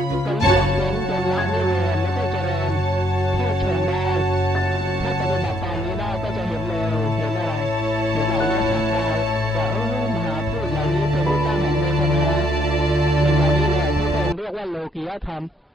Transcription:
0.00 0.41 C#5 soft
0.00 0.38 F5 medium
0.00 0.18 B5 medium
0.00 0.42 B5 soft
0.10 0.17 C#2 soft
0.10 0.29 C#3 soft
0.10 0.17 C#3 soft
0.10 0.18 F4 soft
0.10 0.17 B4 soft
0.26 0.33 C#3 soft
0.26 0.34 F4 soft
0.26 0.33 G#4 soft
0.41 5.49 F#1 medium
0.41 1.33 F#2 medium
0.41 0.61 F#2 medium
0.41 5.49 F#2 medium
0.41 5.50 F#4 medium
0.41 5.49 C#5 medium
0.41 5.48 F#5 medium
0.41 5.48 A5 medium
0.41 5.49 A5 soft
0.41 impact soft
0.75 0.93 F#2 soft
1.06 1.25 F#3 soft
1.38 1.57 F#2 soft
1.38 3.25 A5 soft
1.38 3.25 G#6 soft
1.70 1.89 F#2 medium
2.66 2.85 F#2 soft
2.98 3.17 F#2 medium
3.61 3.80 F#3 soft
3.93 4.12 F#2 soft
4.25 4.44 F#2 medium
4.55 4.76 F#2 soft
4.55 6.43 A6 soft
4.89 5.08 F#2 soft
5.20 5.40 F#2 soft
5.52 10.59 A1 soft
5.52 5.71 A2 medium
5.52 10.59 A2 soft
5.52 10.60 E4 medium
5.52 10.59 C#5 medium
5.52 10.59 C#5 soft
5.52 10.63 E5 soft
5.52 10.59 A5 medium
5.52 10.60 A5 soft
5.84 6.03 A2 soft
6.17 6.36 A3 soft
6.49 6.68 A2 soft
6.81 7.00 A2 medium
7.14 7.32 A2 soft
7.45 7.64 A2 soft
7.77 7.96 A2 soft
8.09 8.28 A2 medium
8.40 8.60 A2 soft
8.40 10.27 F#5 soft
8.40 10.27 F#6 soft
8.73 8.91 A3 soft
9.04 9.23 A2 soft
9.36 9.55 A2 medium
9.68 9.87 A2 soft
9.99 10.19 A2 soft
10.32 10.51 A2 soft
10.63 14.32 D2 medium
10.63 14.32 D3 medium
10.63 10.83 D3 medium
10.63 14.32 F4 soft
10.63 14.32 F4 medium
10.63 14.32 D5 soft
10.63 14.32 D5 medium
10.63 14.32 A5 medium
10.63 14.32 A5 soft
10.95 11.14 D3 soft
11.26 11.46 D4 soft
11.26 13.14 B4 soft
11.26 13.14 B5 medium
11.59 11.78 D3 soft
11.90 12.10 D3 medium
12.23 14.11 E5 soft
12.54 12.74 D3 medium
12.87 13.06 D3 soft
13.18 13.37 D3 medium
13.82 14.01 D4 soft
14.14 14.32 D3 soft

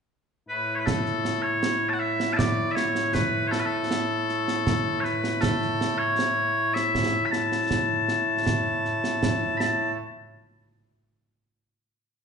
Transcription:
0.49 9.96 A2 medium
0.49 9.96 A3 medium
0.49 9.96 E4 medium
0.49 0.75 B4 medium
0.75 0.79 C#5 medium
0.79 0.86 B4 medium
0.86 1.42 A4 medium
0.86 concert bass drum medium
0.86 snare medium
1.06 snare soft
1.25 snare medium
1.42 1.89 C#5 medium
1.63 snare medium
1.89 1.93 A5 medium
1.93 1.99 F#5 medium
1.99 2.33 E5 medium
2.20 snare medium
2.33 2.71 D5 medium
2.33 2.37 A5 medium
2.39 concert bass drum medium
2.39 snare loud
2.71 3.13 C#5 medium
2.71 2.75 E5 medium
2.77 snare medium
2.95 snare medium
3.13 3.47 B4 medium
3.13 concert bass drum medium
3.13 snare medium
3.47 3.60 A4 medium
3.47 3.51 C#5 medium
3.53 snare medium
3.60 3.65 B4 medium
3.65 5.00 A4 medium
3.91 snare loud
4.29 snare soft
4.48 snare medium
4.67 concert bass drum medium
4.67 snare medium
5.00 5.41 B4 medium
5.00 5.04 C#5 medium
5.05 snare soft
5.24 snare medium
5.41 5.98 A4 medium
5.41 concert bass drum medium
5.41 snare loud
5.62 snare soft
5.81 snare medium
5.98 6.74 C#5 loud
6.19 snare medium
6.74 7.26 E5 medium
6.74 snare medium
6.95 concert bass drum medium
6.95 snare medium
7.26 7.31 B5 medium
7.31 9.57 A5 medium
7.31 snare medium
7.52 snare medium
7.71 concert bass drum soft
7.71 snare medium
8.08 snare medium
8.46 concert bass drum medium
8.46 snare medium
8.85 snare soft
9.04 snare medium
9.23 concert bass drum medium
9.23 snare loud
9.57 9.96 A5 medium
9.57 9.60 B5 medium
9.57 snare medium

